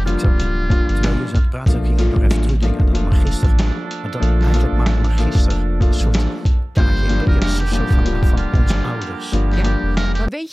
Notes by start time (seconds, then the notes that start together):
Already playing: F1 D3 A#3 G4
0.05 F3 G3 A#3 D4 F4, closed hi-hat
0.25 D1, kick
0.40 closed hi-hat
0.69 F3 G3 A#3 D4 F4, kick, closed hi-hat
0.89 G1, closed hi-hat
1.03 snare, closed hi-hat
1.35 kick, closed hi-hat
1.66 A#1 F3 A3 A#3 D4 F4, kick, closed hi-hat
1.98 F3 A3 A#3 D4 F4, snare, closed hi-hat
2.16 A1, kick
2.31 snare, closed hi-hat
2.49 closed hi-hat
2.62 F3 A3 A#3 D4 F4, closed hi-hat
2.80 F1, kick
2.92 F3 A3 A#3 D4 F4 A4, closed hi-hat
3.12 kick
3.27 closed hi-hat
3.43 A1, kick, closed hi-hat
3.59 snare, closed hi-hat
3.91 closed hi-hat
4.20 A#1 F3 A3 A#3 D4 F4, closed hi-hat
4.41 snare
4.53 F3 A3 A#3 D4 F4, closed hi-hat
4.72 A1
4.86 snare, closed hi-hat
5.04 closed hi-hat
5.17 F3 A3 A#3 D4 F4, closed hi-hat
5.35 F1, kick
5.50 closed hi-hat
5.80 F3 A3 A#3 D4 F4, kick, closed hi-hat
6.00 A1, closed hi-hat
6.14 snare, closed hi-hat
6.45 kick, closed hi-hat
6.77 G1 D3 F3 G3 A#3 D4 F4 G4 C5, kick, closed hi-hat
7.08 F3 G3 A#3 D4 F4, snare, closed hi-hat
7.27 F1 A#4, kick
7.41 A#4, snare, closed hi-hat
7.60 G4, closed hi-hat
7.71 F3 G3 A#3 D4 F4 G4, closed hi-hat
7.91 D1, kick
8.04 F3 G3 A#3 D4 F4, closed hi-hat
8.23 kick
8.37 F4, closed hi-hat
8.54 G1, kick, closed hi-hat
8.69 snare, closed hi-hat
9.02 closed hi-hat
9.32 G1 F3 G3 A#3 D4 F4, closed hi-hat
9.51 G4, snare
9.63 F3 G3 A#3 D4 F4 G4, closed hi-hat
9.83 F1
9.97 A#4, snare, closed hi-hat
10.15 G4, closed hi-hat